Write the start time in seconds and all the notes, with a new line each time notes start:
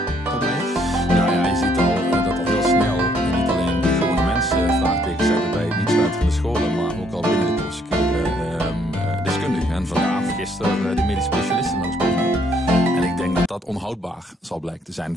Already playing: G4
0.07 D2 D3 D4
0.26 B3 D5
0.41 D3 G3 B3 G4 G5
0.59 G3 B3 G4 B5
0.76 F1 F2 F4 A5
0.94 C4 G5
1.09 F3 A3 C4 F4 G4 E5
1.28 C4 F4 G5
1.44 C2 C3 C4 A5
1.62 G4 G5
1.78 F3 A3 C4 F4 F5
1.96 A3 E5
2.12 F1 F2 F4 F5
2.31 C4 A4
2.46 G1 F3 A3 C4 F4 G4 C5
2.64 C4 F4 F5
2.80 A1 C3 C4 E5
2.99 G4 C5
3.15 B1 F3 A3 C4 F4 A4
3.33 A3 B4
3.48 C2 C3 E4 C5
3.67 C4 B4
3.83 E3 G3 C4 E4 G4 A4
4.01 C4 E4 G#4
4.16 B1 B3 C4 G4
4.35 G4
4.51 C2 C3 E4 E5
4.69 G3 G5
4.85 D2 D3 D4 F5
5.04 D4
5.19 D3 A3 D4 F4 G4
5.37 D4 F4
5.53 A1 A2 D4
5.71 G4
5.87 D3 A3 D4 F4
6.05 A3 D4 F4
6.21 D2 D3
6.55 D3 A3 D4 F4
6.73 D4 F4
6.89 A1 A2
7.23 D3 A3 D4 F4 D5
7.41 D4 F4 G5
7.57 D2 D3 F5
7.91 C2 D3 A3 D4 F4 F5
8.10 D4 F4
8.25 B1 B2 A5
8.60 A1 A2 A3 D4
8.93 G1 G2 F5
9.26 D3 G3 B3 D4 G4 A5
9.45 B3 G4
9.61 D2 D3
9.94 D3 G3 B3 D4 G4 G5
10.29 G1 G2 B5
10.63 D3 G3 B3 D4 G4
10.81 B3 G4
10.97 D2 D3 G5
11.16 B4
11.32 D3 G3 B3 D4 G4 D5
11.50 B3 G4 G5
11.65 F1 F2 A5
11.84 B5
12.00 F3 A3 C4 F4 G5
12.18 E5
12.34 C2 C3 F5
12.52 G5
12.67 F3 A3 C4 F4 A5
12.86 C4 F4 B5
13.02 F1 F2 A5
13.20 C5
13.36 G1 F3 A3 C4 F4 F5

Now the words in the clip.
Ron Meijer? Nou ja, je ziet al eh, dat al heel snel eh, niet alleen gewone mensen vraagtekens zetten bij het niet sluiten van de scholen, maar ook al binnen de kortste keren ehm, eh, deskundigen. En vandaag of gisteren eh, de medische specialisten eens bovenop. En ik denk dat dat onhoudbaar zal blijken te zijn.